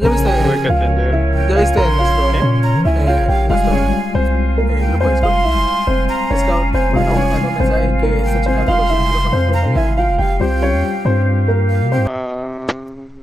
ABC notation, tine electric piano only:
X:1
M:4/4
L:1/8
Q:1/4=139
K:Fm
V:1 name="Tine electric piano" clef=bass
[D,F,DB]8- | [D,F,DB]8 | [G,A,F]8- | [G,A,F]8 |
[C,G,A,F]8- | [C,G,A,F]8 | [G,FG]8 |]